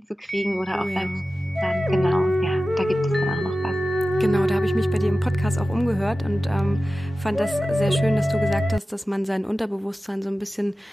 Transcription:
0.21 ambient pad F#2 C#3
0.29 crotales C#7
1.56 native american-style wooden flute E5
1.88 native american-style wooden flute F#4
2.67 native american-style wooden flute A4
3.09 native american-style wooden flute G#4
3.14 crotales A6
3.33 native american-style wooden flute G#4
3.41 native american-style wooden flute F#4
7.35 native american-style wooden flute D5
7.43 native american-style wooden flute E5
7.52 native american-style wooden flute D5
7.61 native american-style wooden flute E5
7.69 native american-style wooden flute D5
7.88 native american-style wooden flute F#4
7.95 native american-style wooden flute E5

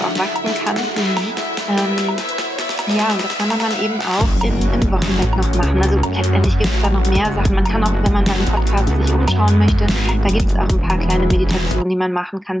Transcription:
Already playing: analog synth pad D2 D3 F#3 E4, ambient pad D4 A4 E5 F#5, violin section F#4 F#5, riser
0.15 violin section E4 E5, snare, closed hi-hat
0.36 closed hi-hat, low woodblock
0.46 snare
0.56 closed hi-hat
0.67 closed hi-hat
0.76 violin section F#4 F#5, snare, closed hi-hat
0.96 analog synth pad E2 B2 E4, violin section E4 E5, ambient pad B4, snare, closed hi-hat
1.17 snare, closed hi-hat, low woodblock
1.37 violin section E4 E5, snare, closed hi-hat
1.57 snare, closed hi-hat
1.77 violin section E4 E5, snare, closed hi-hat
1.98 snare, closed hi-hat
2.08 low woodblock
2.18 violin section E4 E5, snare, closed hi-hat
2.29 closed hi-hat
2.38 snare, closed hi-hat
2.59 violin section E4 E5, snare, closed hi-hat
2.69 snare
2.79 violin section E4 E5, snare, closed hi-hat, low woodblock
2.90 snare
2.99 violin section E4 E5, snare, closed hi-hat
3.10 snare
3.19 violin section E4 E5, snare, closed hi-hat
3.30 snare
3.40 violin section E4 E5, snare, closed hi-hat
3.50 snare, low woodblock
3.60 violin section E4 E5, snare, closed hi-hat, low woodblock
3.71 snare, closed hi-hat
4.01 snare
4.11 snare
4.21 wobble bass F#1, analog synth pad A3 C#4 F#4, kick, closed hi-hat, crash, impact
4.41 closed hi-hat, low woodblock
4.61 closed hi-hat
4.82 wobble bass F#1, kick, closed hi-hat
5.02 snare, closed hi-hat
5.22 detuned saw bass A1, closed hi-hat
5.33 low woodblock
5.43 closed hi-hat
5.53 closed hi-hat
5.63 wobble bass C#2, closed hi-hat
5.83 closed hi-hat
6.03 detuned saw bass F#2, closed hi-hat, low woodblock
6.24 closed hi-hat
6.44 kick, closed hi-hat
6.64 detuned saw bass A1, snare, closed hi-hat
6.84 detuned saw bass A1, closed hi-hat, low woodblock
7.05 closed hi-hat
7.15 kick, closed hi-hat
7.25 detuned saw bass F#1, closed hi-hat
7.45 wobble bass F#1, analog synth pad B3, kick, closed hi-hat
7.66 closed hi-hat, low woodblock
7.86 closed hi-hat
8.06 wobble bass F#1, kick, closed hi-hat
8.26 snare, closed hi-hat
8.47 detuned saw bass A1, closed hi-hat
8.57 low woodblock
8.67 closed hi-hat
8.77 closed hi-hat
8.87 wobble bass C#2, closed hi-hat
9.07 closed hi-hat
9.28 detuned saw bass F#2, closed hi-hat, low woodblock
9.48 closed hi-hat
9.68 kick, closed hi-hat
9.88 wobble bass G#1, snare, closed hi-hat
10.09 closed hi-hat, low woodblock
10.29 wobble bass F#1, closed hi-hat
10.40 kick, closed hi-hat
10.49 closed hi-hat
10.69 wobble bass E1, analog synth pad E3 E4 G#4 B4, kick, closed hi-hat
10.90 closed hi-hat, low woodblock
11.10 closed hi-hat
11.30 wobble bass E1, kick, closed hi-hat
11.51 snare, closed hi-hat
11.71 detuned saw bass G#1, closed hi-hat

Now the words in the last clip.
auch wachsen kann. Mhm. Ähm, ja, und das kann man dann eben auch im, im Wochenbett noch machen. Also letztendlich gibt es da noch mehr Sachen. Man kann auch, wenn man mal im Podcast sich umschauen möchte, da gibt es auch ein paar kleine Meditationen, die man machen kann.